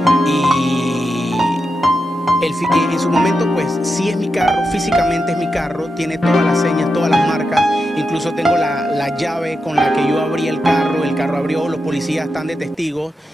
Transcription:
0.05 synth keys F3 C4 C#4 D#4, grand piano C6
0.10 synth keys G#4
0.44 grand piano C6
0.51 grand piano C#6
1.32 grand piano A5
1.39 grand piano A#5
1.83 grand piano C6
2.27 grand piano C6
2.64 grand piano B5
2.70 synth keys F3 C4 C#4 D#4, grand piano C6
2.74 synth keys F4
3.14 synth keys F3 A#3 D4 D#4, grand piano A#5
3.18 synth keys F4
3.25 synth keys G4
4.41 grand piano F#5
4.48 grand piano G5
4.92 grand piano F5
6.23 synth keys F3 A#3 D4 D#4
6.27 synth keys F4
6.34 synth keys G4
7.11 synth keys G#3 A#3 C4 D#4, grand piano G#5
7.16 synth keys G#4
7.57 grand piano G#5
8.45 grand piano F5
9.76 synth keys A#3 C4 D#4 G4, grand piano G5
9.80 synth keys G#4
10.64 synth keys F3 C4 C#4 D#4, grand piano G#5
10.69 synth keys G#4

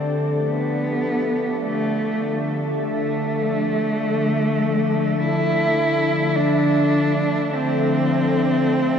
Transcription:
Already playing: ambient pad D3 F3 D4 G4 A4 D5, synth drone D3 A3
0.48 cello B3
0.82 ambient pad E5
1.65 cello A3
2.84 cello A3
5.19 cello E4
6.36 cello D4
7.54 cello C4

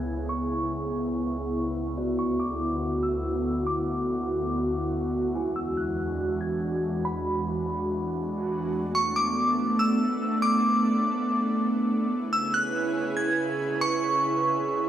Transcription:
Already playing: analog synth pad C#2 C#3 B3 E4 G#4, kalimba C#4 E4 B5, synth bell G#6
0.29 synth bell C#6
1.97 analog synth pad D2 D3 F#4, kalimba F#4 D5
2.19 synth bell C#6
2.40 synth bell D6
3.03 synth bell E6
3.67 synth bell D6
5.35 analog synth pad E2 E3 G#3 D4, kalimba E4 G#5
5.56 synth bell E6
5.77 synth bell F#6
6.41 synth bell G#6
7.05 synth bell B5
8.74 analog synth pad A3 B3 D4
8.95 synth bell C#6
9.16 synth bell D6
9.79 synth bell E6
10.42 synth bell D6
12.12 analog synth pad C#3 C#4 E4 G#4 B4
12.33 synth bell E6
12.54 synth bell F#6
13.17 synth bell G#6
13.81 synth bell C#6

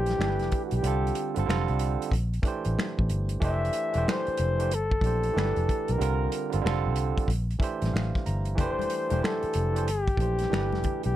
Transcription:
Already playing: fingered electric bass A#1, tine electric piano E3 A3 D4 G4 C5, flugelhorn G4
0.06 snare, closed hi-hat
0.18 fingered electric bass G1, tine electric piano E3 A3 D4 G4, finger snap, snare
0.23 tine electric piano A4
0.30 tine electric piano B4
0.39 fingered electric bass F1, snare, closed hi-hat
0.51 kick, closed hi-hat
0.65 flugelhorn F#4
0.71 fingered electric bass B1, flugelhorn G4, closed hi-hat
0.82 fingered electric bass C2, tine electric piano D3 G3 C4 F4, closed hi-hat
0.87 tine electric piano A4
1.07 closed hi-hat
1.15 closed hi-hat
1.34 fingered electric bass G1, tine electric piano D3 G3 C4, closed hi-hat
1.38 tine electric piano F4 A4
1.46 fingered electric bass F1, tine electric piano D3 G3 C4 F4, snare
1.50 tine electric piano A4, finger snap
1.68 fingered electric bass C2, closed hi-hat
1.79 closed hi-hat
2.02 closed hi-hat
2.12 fingered electric bass A#1, kick, closed hi-hat
2.33 closed hi-hat
2.42 tine electric piano E3 A3 D4 G4, kick, closed hi-hat
2.48 tine electric piano C5
2.65 fingered electric bass A1, closed hi-hat
2.79 finger snap, snare
2.99 fingered electric bass A1, kick
3.09 fingered electric bass G1, closed hi-hat
3.29 closed hi-hat
3.40 fingered electric bass F1, tine electric piano E3 A3 D4, flugelhorn E5, kick, closed hi-hat
3.44 tine electric piano G4 C5
3.65 closed hi-hat
3.73 closed hi-hat
3.93 fingered electric bass E1, tine electric piano E3 A3 D4 G4, closed hi-hat
3.98 tine electric piano C5
4.08 flugelhorn C5, finger snap, snare
4.26 muted fingered electric bass stroke, closed hi-hat
4.37 fingered electric bass F1, closed hi-hat
4.57 tine electric piano E3 A3 D4 G4, closed hi-hat
4.63 tine electric piano C5
4.71 fingered electric bass G1, flugelhorn A4, closed hi-hat
4.91 kick
5.01 fingered electric bass A#1, tine electric piano E3 A3 D4 G4, kick, closed hi-hat
5.07 tine electric piano C5
5.23 closed hi-hat
5.33 fingered electric bass G1, tine electric piano E3 A3 D4 G4
5.38 tine electric piano B4, finger snap, snare
5.56 fingered electric bass F1, closed hi-hat
5.69 kick, closed hi-hat
5.88 fingered electric bass B1, closed hi-hat
5.92 flugelhorn A#4
5.98 fingered electric bass C2, tine electric piano D3 G3 C4 F4, closed hi-hat
6.03 tine electric piano A#4
6.32 closed hi-hat
6.50 fingered electric bass G1, tine electric piano D3 G3 C4 F4, closed hi-hat
6.55 tine electric piano A4
6.62 fingered electric bass F1, tine electric piano D3 G3 C4
6.66 tine electric piano F4 A4, finger snap, snare
6.86 fingered electric bass C2
6.96 closed hi-hat
7.18 kick, closed hi-hat
7.28 fingered electric bass A#1, kick, closed hi-hat
7.50 closed hi-hat
7.59 tine electric piano E3 A3 D4 G4 E5, muted fingered electric bass stroke, kick, closed hi-hat
7.64 tine electric piano C5
7.82 fingered electric bass A1, snare, closed hi-hat
7.94 fingered electric bass A1, tine electric piano F5, finger snap, snare
8.15 kick, snare
8.26 fingered electric bass G1, tine electric piano A#5, closed hi-hat
8.45 closed hi-hat
8.56 fingered electric bass F1, tine electric piano E3 A3 D4 G4, flugelhorn C5, kick, closed hi-hat, muted conga, low conga
8.60 tine electric piano C5
8.79 closed hi-hat, high conga
8.90 closed hi-hat
9.09 fingered electric bass E1, tine electric piano E3 A3 D4 G4, closed hi-hat, high conga
9.14 tine electric piano C5
9.23 flugelhorn A4, finger snap, snare, muted conga
9.43 muted fingered electric bass stroke, closed hi-hat, muted conga
9.53 fingered electric bass F1, closed hi-hat
9.73 tine electric piano E3 A3 D4 G4, closed hi-hat
9.78 tine electric piano C5
9.87 fingered electric bass G1, flugelhorn G4, closed hi-hat
10.07 kick, closed hi-hat, muted conga
10.17 fingered electric bass A#1, tine electric piano E3 A3 D4 G4, kick, closed hi-hat
10.22 tine electric piano C5
10.38 snare, closed hi-hat
10.49 fingered electric bass G1, tine electric piano E3 A3 D4 G4, snare, muted conga, high conga
10.54 tine electric piano B4, finger snap
10.72 fingered electric bass F1, snare, muted conga, high conga
10.83 kick, closed hi-hat, low conga
11.03 fingered electric bass B1, flugelhorn G4, closed hi-hat

